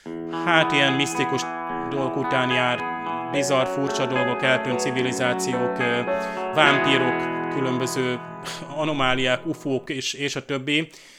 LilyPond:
<<
  \new Staff \with { instrumentName = "Felt piano" } { \time 3/4 \key e \major \tempo 4 = 109 r2. | r2. | cis''4 gis'8 cis''4 b'8~ | b'8 r8 b'4 cis''4 |
e'8 r2 r8 | r2. | }
  \new Staff \with { instrumentName = "Clean electric guitar" } { \clef bass \time 3/4 \key e \major e,8 e8 b8 gis'8 b8 e8 | e,8 e8 b8 gis'8 b8 e8 | fis,8 fis8 a8 gis'8 a8 fis8 | fis,8 fis8 a8 gis'8 a8 fis8 |
<e, b, e gis b gis'>2.~ | <e, b, e gis b gis'>2. | }
>>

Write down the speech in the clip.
hát ilyen misztikus dolgok után jár, bizarr, furcsa dolgok, eltűnt civilizációk, vámpírok, különböző anomáliák, ufók és, és a többi.